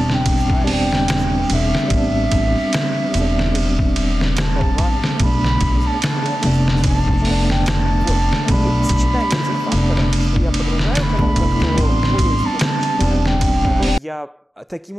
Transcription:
Already playing: upright bass E1, tine electric piano G3 B3 C4 D4, flute A5
0.10 flute G5, snare
0.26 kick, ride
0.50 kick
0.64 tine electric piano G3 B3, flute A5, open hi-hat
0.70 tine electric piano C4 D4, flute G5
0.93 snare
1.08 snare, ride
1.50 upright bass E1, flute E5, ride
1.75 snare
1.88 upright bass A1, tine electric piano G3 B3, kick, ride
1.94 tine electric piano C4 D4
2.32 upright bass A1, kick, ride
2.73 snare, ride
3.11 upright bass E1, tine electric piano G3 B3, ride
3.17 tine electric piano C4 D4
3.39 snare
3.55 ride
3.79 kick
3.96 ride
4.21 snare
4.37 flute A5, snare, ride
4.61 kick
4.78 kick, ride
5.04 snare
5.16 upright bass B1, tine electric piano A3, kick, ride
5.21 tine electric piano B3, flute B5
5.25 tine electric piano D4
5.44 snare
5.61 upright bass B1, kick, ride
5.86 flute A5
6.02 flute A5, snare, ride
6.26 ride
6.42 upright bass F1, tine electric piano A3 B3, ride
6.46 tine electric piano D4
6.68 snare
6.84 flute A5, kick, ride
7.08 kick
7.22 tine electric piano A3, open hi-hat
7.26 tine electric piano B3
7.31 tine electric piano D4
7.50 flute G5, snare
7.66 flute A5, snare, ride
8.07 upright bass F1, ride
8.33 snare
8.45 upright bass B1, tine electric piano A3, kick, ride
8.49 tine electric piano B3, flute B5
8.54 tine electric piano D4
8.89 upright bass B1, kick, ride
9.31 snare, ride
9.68 upright bass F1, tine electric piano A3, ride
9.73 tine electric piano B3
9.77 tine electric piano D4
9.97 snare
10.13 ride
10.36 kick
10.54 ride
10.79 snare
10.95 flute B5, snare, ride
11.17 upright bass D2, tine electric piano A3 B3, kick
11.22 tine electric piano D4
11.35 upright bass F1, tine electric piano A3 B3, kick, ride
11.39 tine electric piano E4
11.60 upright bass D2, snare
11.73 tine electric piano G3 B3
11.77 upright bass A1, tine electric piano C4, flute C6, kick, ride
11.82 tine electric piano D4
12.03 snare
12.18 upright bass A1, kick, ride
12.45 flute A5
12.59 flute A5, snare, ride
12.83 ride
12.99 upright bass E1, tine electric piano G3 B3 C4, ride
13.04 tine electric piano D4
13.26 flute G5, snare
13.41 kick, ride
13.65 kick
13.80 tine electric piano G3 B3, open hi-hat
13.84 tine electric piano C4, flute G5
13.88 tine electric piano D4

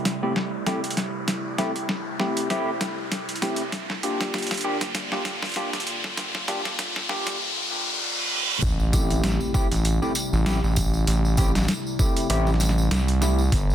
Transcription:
Already playing: ambient pad C3 G3 A3 E4, riser
0.05 snare, closed hi-hat
0.23 tine electric piano A3 C4 E4 G4
0.36 snare
0.67 tine electric piano A3 C4 E4 G4, snare, closed hi-hat
0.84 closed hi-hat
0.91 closed hi-hat
0.97 snare, closed hi-hat
1.28 snare, closed hi-hat
1.58 tine electric piano A3 C4 E4 G4, snare, closed hi-hat
1.76 closed hi-hat
1.89 snare
2.20 tine electric piano A3 C4 E4 G4, snare
2.37 closed hi-hat
2.50 tine electric piano A3 C4 E4 G4, snare, closed hi-hat
2.81 snare, closed hi-hat
3.12 snare, closed hi-hat
3.29 closed hi-hat
3.36 closed hi-hat
3.42 tine electric piano A3 C4 E4 G4, snare, closed hi-hat
3.45 closed hi-hat
3.56 closed hi-hat
3.72 ambient pad D3 G3 A#3 F4, snare, closed hi-hat
3.90 snare
4.03 tine electric piano A#3 D4 F4 G4, closed hi-hat
4.21 snare, closed hi-hat
4.34 snare, closed hi-hat
4.38 closed hi-hat
4.42 closed hi-hat
4.47 closed hi-hat
4.51 snare, closed hi-hat
4.54 closed hi-hat
4.57 closed hi-hat
4.61 tine electric piano A#3 D4 F4 G4, closed hi-hat
4.81 snare, closed hi-hat
4.95 snare, closed hi-hat
5.12 tine electric piano A#3 D4 F4 G4, snare
5.25 snare, closed hi-hat
5.43 snare, closed hi-hat
5.45 closed hi-hat
5.49 closed hi-hat
5.52 closed hi-hat
5.54 snare, closed hi-hat
5.56 tine electric piano A#3 D4 F4 G4, closed hi-hat
5.73 snare, closed hi-hat
5.80 closed hi-hat
5.87 closed hi-hat
6.04 snare
6.17 snare, closed hi-hat
6.35 snare
6.48 tine electric piano A#3 D4 F4 G4, snare, closed hi-hat
6.65 snare, closed hi-hat
6.79 snare, closed hi-hat
6.96 snare
7.09 tine electric piano A#3 D4 F4 G4, snare
7.27 snare, closed hi-hat
7.40 reverse cymbal
8.62 analog synth bass A1, ambient pad C3 G3 A3 E4, kick, closed hi-hat, tambourine, impact
8.80 tambourine
8.93 tine electric piano A3 C4 E4 G4, kick, closed hi-hat, tambourine
9.10 closed hi-hat, tambourine
9.24 analog synth bass A1, snare, closed hi-hat, tambourine
9.40 tambourine
9.54 tine electric piano A3 C4 E4 G4, kick, tambourine
9.72 analog synth bass A1, closed hi-hat, tambourine
9.85 closed hi-hat, tambourine
10.02 tine electric piano A3 C4 E4 G4, tambourine
10.15 closed hi-hat, tambourine
10.33 analog synth bass A1, tambourine
10.46 tine electric piano A3 C4 E4 G4, snare, closed hi-hat, tambourine
10.64 analog synth bass A1, tambourine
10.76 kick, closed hi-hat, tambourine
10.94 tambourine
11.07 analog synth bass A1, closed hi-hat, tambourine
11.25 tambourine
11.37 tine electric piano A3 C4 E4 G4, kick, closed hi-hat, tambourine
11.55 snare, closed hi-hat, tambourine
11.59 snare
11.62 snare
11.65 snare, tambourine
11.68 snare, closed hi-hat
11.73 snare
11.77 snare
11.82 snare
11.87 tambourine
11.99 tine electric piano A3 C4 E4 G4, kick, tambourine
12.17 closed hi-hat, tambourine
12.30 analog synth bass A1, tine electric piano A3 C4 E4 G4, closed hi-hat, tambourine
12.47 snare, tambourine
12.54 snare
12.60 snare, closed hi-hat, tambourine
12.69 snare
12.78 tambourine
12.91 analog synth bass C2, snare, closed hi-hat, tambourine
13.08 closed hi-hat, tambourine
13.22 tine electric piano A3 C4 E4 G4, snare, closed hi-hat, tambourine
13.38 tambourine
13.52 analog synth bass G1, ambient pad D3 A#3 F4, kick, closed hi-hat, tambourine
13.70 tambourine

